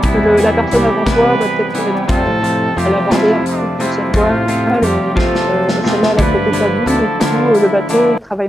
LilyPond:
<<
  \new Staff \with { instrumentName = "Trumpet" } { \time 6/8 \key f \lydian \tempo 4. = 59 e'4 g'8 b'4 r8 | a'4 g'8 e'8 d'8 e'8 | f'4 g'8 a'4 r8 | b'4 a'8 f'8 e'8 e'8 | }
  \new Staff \with { instrumentName = "Clean electric guitar" } { \clef bass \time 6/8 \key f \lydian <c e g b e'>8 <c e g b e'>8 <c e g b e'>8 <c e g b e'>4 <c e g b e'>8 | <f, c f a c' f'>8 <f, c f a c' f'>8 <f, c f a c' f'>8 <f, c f a c' f'>4 <f, c f a c' f'>8 | <f, c f a c' f'>8 <f, c f a c' f'>8 <f, c f a c' f'>8 <f, c f a c' f'>4 <f, c f a c' f'>8 | <d f a d' e'>8 <d f a d' e'>8 <d f a d' e'>8 <d f a d' e'>4 <d f a d' e'>8 | }
  \new Staff \with { instrumentName = "Fingered electric bass" } { \clef bass \time 6/8 \key f \lydian c,16 e,8. c,16 r16 c8 r4 | f,16 a,8. f,16 r16 f8 r4 | f,16 a,8. f,16 r16 f8 r4 | d,16 g,8. d,16 r16 d8 r4 | }
  \new DrumStaff \with { instrumentName = "Drums" } \drummode { \time 6/8 <hh bd>8 hh8 hh8 <hh bd sn>8 hh8 hh8 | <hh bd>8 hh8 hh8 <hh sn>8 hh8 hh8 | <hh bd>8 hh8 hh8 <bd sn>16 sn8 sn16 sn16 sn16 | <hh bd>8 hh8 hh8 <hh sn>8 hh8 hh8 | }
>>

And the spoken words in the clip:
Le- la personne avant toi bah, peut-être qu'elle a abordé un peu plus cette voile. euh, euh, bah, Celle-là, elle a peut-être établi, mais du coup, euh, le bateau, il travaille